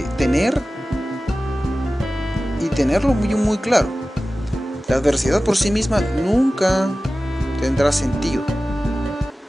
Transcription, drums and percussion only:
0.19 kick medium
0.19 cross-stick medium
0.19 closed hi-hat medium
0.40 closed hi-hat medium
0.40 cowbell medium
0.56 kick loud
0.56 closed hi-hat loud
0.92 kick loud
0.92 closed hi-hat medium
1.13 closed hi-hat soft
1.28 kick loud
1.28 cross-stick loud
1.28 closed hi-hat medium
1.64 kick medium
1.64 closed hi-hat medium
1.85 closed hi-hat soft
2.00 kick loud
2.00 closed hi-hat medium
2.00 cowbell medium
2.36 kick medium
2.36 closed hi-hat medium
2.57 closed hi-hat soft
2.72 kick loud
2.72 cross-stick loud
2.72 closed hi-hat loud
2.72 cowbell medium
3.08 kick medium
3.08 closed hi-hat medium
3.29 closed hi-hat medium
3.29 cowbell medium
3.45 kick loud
3.45 closed hi-hat medium
3.81 kick medium
3.81 closed hi-hat medium
4.01 closed hi-hat medium
4.16 kick loud
4.16 cross-stick loud
4.16 closed hi-hat loud
4.53 kick medium
4.53 closed hi-hat medium
4.74 closed hi-hat soft
4.88 kick loud
4.88 closed hi-hat medium
4.88 cowbell medium
5.25 kick medium
5.25 closed hi-hat medium
5.46 closed hi-hat soft
5.61 kick loud
5.61 cross-stick loud
5.61 closed hi-hat loud
5.61 cowbell medium
5.97 kick medium
5.97 cross-stick medium
5.97 closed hi-hat medium
6.18 closed hi-hat medium
6.18 cowbell medium
6.33 kick loud
6.33 closed hi-hat medium
6.69 kick loud
6.69 closed hi-hat medium
6.89 closed hi-hat medium
7.04 kick loud
7.04 cross-stick loud
7.04 closed hi-hat medium
7.40 kick medium
7.40 closed hi-hat medium
7.61 closed hi-hat medium
7.76 kick loud
7.76 closed hi-hat medium
7.76 cowbell medium
8.13 kick medium
8.13 closed hi-hat medium
8.33 closed hi-hat medium
8.48 kick loud
8.48 cross-stick loud
8.48 closed hi-hat loud
8.48 cowbell medium
8.85 kick medium
8.85 closed hi-hat medium
9.05 closed hi-hat medium
9.05 cowbell medium
9.21 kick loud
9.21 closed hi-hat loud

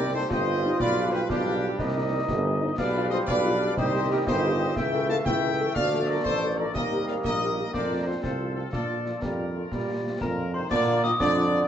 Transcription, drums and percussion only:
0.31 concert bass drum medium
0.31 snare medium
0.80 concert bass drum medium
0.80 snare medium
1.13 snare medium
1.30 concert bass drum loud
1.30 snare medium
1.79 concert bass drum medium
1.79 snare medium
2.28 concert bass drum loud
2.28 snare medium
2.78 concert bass drum medium
2.78 snare medium
2.78 crash medium
3.11 snare medium
3.28 concert bass drum medium
3.28 snare medium
3.77 concert bass drum medium
3.77 snare medium
4.27 concert bass drum loud
4.27 snare medium
4.76 concert bass drum medium
4.76 snare medium
5.09 snare medium
5.26 concert bass drum loud
5.26 snare medium
5.76 concert bass drum medium
5.76 snare medium
6.25 concert bass drum medium
6.25 snare medium
6.75 concert bass drum loud
6.75 snare medium
6.75 crash soft
7.08 snare medium
7.24 concert bass drum medium
7.24 snare medium
7.74 concert bass drum medium
7.74 snare medium
8.24 concert bass drum medium
8.24 snare medium
8.73 concert bass drum medium
8.73 snare medium
9.06 snare medium
9.22 concert bass drum medium
9.22 snare medium
9.72 concert bass drum medium
9.72 snare medium
10.21 concert bass drum medium
10.21 snare medium
10.71 concert bass drum medium
10.71 snare medium
10.71 crash medium
11.04 snare medium
11.20 concert bass drum loud
11.20 snare loud

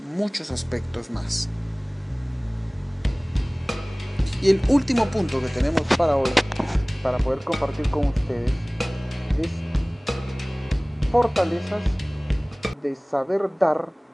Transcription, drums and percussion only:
3.05 kick loud
3.05 ride medium
3.35 kick medium
3.35 ride medium
3.69 cross-stick loud
3.69 hi-hat pedal medium
3.69 ride medium
4.00 ride soft
4.19 kick medium
4.19 ride soft
4.33 ride medium
4.64 kick medium
4.64 ride medium
4.96 cross-stick loud
4.96 hi-hat pedal soft
4.96 ride medium
5.17 cross-stick soft
5.29 ride medium
5.47 ride soft
5.60 kick loud
5.60 ride medium
5.92 ride medium
6.25 cross-stick loud
6.25 hi-hat pedal medium
6.25 ride medium
6.55 ride soft
6.75 kick medium
6.88 ride medium
7.19 kick medium
7.19 ride medium
7.40 cross-stick soft
7.52 cross-stick loud
7.52 hi-hat pedal soft
7.52 ride medium
7.73 cross-stick soft
7.84 kick medium
7.84 ride medium
8.03 kick loud
8.03 cross-stick soft
8.16 kick loud
8.16 ride medium
8.47 kick medium
8.47 ride medium
8.67 ride soft
8.80 cross-stick medium
8.80 hi-hat pedal medium
8.80 ride medium
9.11 ride soft
9.30 kick medium
9.43 ride medium
9.75 kick medium
9.75 ride medium
10.07 cross-stick loud
10.07 hi-hat pedal soft
10.07 ride medium
10.28 cross-stick soft
10.39 ride medium
10.71 kick loud
10.71 ride medium
11.02 kick medium
11.02 ride medium
11.22 ride soft
11.36 cross-stick medium
11.36 hi-hat pedal medium
11.36 ride medium
11.67 ride soft
11.86 kick medium
11.86 ride soft
11.99 ride medium
12.30 kick medium
12.30 ride soft
12.51 cross-stick soft
12.63 cross-stick loud
12.63 hi-hat pedal soft
12.63 ride medium

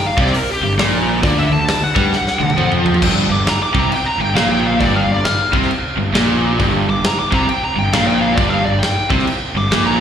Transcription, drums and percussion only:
0.18 kick loud
0.27 snare soft
0.34 open hi-hat medium
0.79 snare loud
0.79 open hi-hat medium
1.23 kick loud
1.23 open hi-hat medium
1.68 snare loud
1.68 open hi-hat medium
1.96 kick loud
2.13 snare medium
2.27 snare medium
2.41 high tom medium
2.50 high tom medium
2.58 mid tom medium
2.72 mid tom medium
2.86 floor tom loud
2.94 floor tom medium
3.02 kick loud
3.02 crash loud
3.02 crash medium
3.47 snare loud
3.47 crash medium
3.75 kick loud
3.92 crash medium
4.36 snare loud
4.36 crash medium
4.80 kick medium
4.80 crash medium
5.25 snare loud
5.25 crash soft
5.53 kick loud
5.62 snare soft
5.71 crash medium
6.15 snare loud
6.15 crash medium
6.60 kick loud
6.60 crash medium
7.04 snare loud
7.04 crash medium
7.32 kick loud
7.49 crash medium
7.93 snare loud
7.93 crash medium
8.38 kick loud
8.38 crash medium
8.82 snare loud
8.82 crash medium
9.10 kick loud
9.19 snare soft
9.27 crash medium
9.71 snare loud
9.71 crash medium

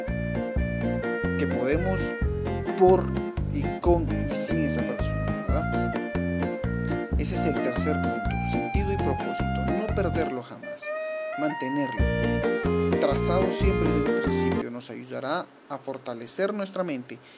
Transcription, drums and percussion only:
0.08 davul high soft
0.08 davul low soft
0.35 davul high medium
0.56 davul low medium
0.81 davul high medium
1.04 davul high medium
1.25 davul high medium
1.51 davul high medium
1.61 davul high soft
1.72 davul high soft
1.72 davul low medium
2.00 davul high soft
2.22 davul low medium
2.47 davul high medium
2.69 davul high medium
2.89 davul high medium
3.17 davul high medium
3.28 davul high soft
3.37 davul high medium
3.37 davul low medium
3.64 davul high soft
3.86 davul low medium
3.99 davul high soft
4.10 davul high medium
4.21 davul high soft
4.31 davul high medium
4.41 davul high soft
4.51 davul high medium
4.65 davul high soft
4.79 davul high medium
4.89 davul high soft
4.99 davul high medium
4.99 davul low medium
5.13 davul high soft
5.28 davul high medium
5.49 davul low medium
5.74 davul high medium
5.96 davul high medium
6.15 davul high medium
6.42 davul high medium
6.53 davul high soft
6.64 davul high medium
6.64 davul low medium
6.92 davul high medium
7.13 davul low medium
7.57 davul high medium
7.76 davul high medium
8.04 davul high medium
8.16 davul high soft
8.25 davul high medium
8.25 davul low medium
8.53 davul high medium
8.75 davul low medium
8.99 davul high medium
9.20 davul high medium
9.40 davul high medium
9.68 davul high medium
9.79 davul high soft
9.89 davul high medium
9.89 davul low soft
10.15 davul high medium
11.99 davul low medium
12.24 davul high medium
12.35 davul high soft
12.44 davul high medium
12.56 davul high soft
12.66 davul high medium
12.79 davul high soft
12.93 davul high medium
13.04 davul high soft
13.16 davul high medium
13.42 davul high medium
13.63 davul low medium
13.86 davul high medium
13.96 davul high soft
14.06 davul high medium
14.15 davul high soft
14.24 davul high medium
14.39 davul high soft
14.52 davul high medium

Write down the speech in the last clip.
que podemos por y con y sin esa persona, ¿verdad? Ese es el tercer punto, sentido y propósito, no perderlo jamás, mantenerlo. Trazado siempre desde un principio nos ayudará a fortalecer nuestra mente